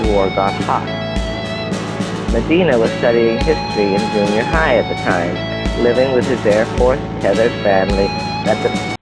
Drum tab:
SD |o--oo---o-o-oooo|o--oo---o-o-oooo|o--oo---o-o-oooo|o--oo---o-o-oooo|
BD |o-------o-------|o-------o-------|o-------o-------|o-------o-------|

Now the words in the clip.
War got hot. Medina was studying history in junior high at the time, living with his Air Force tethered family at the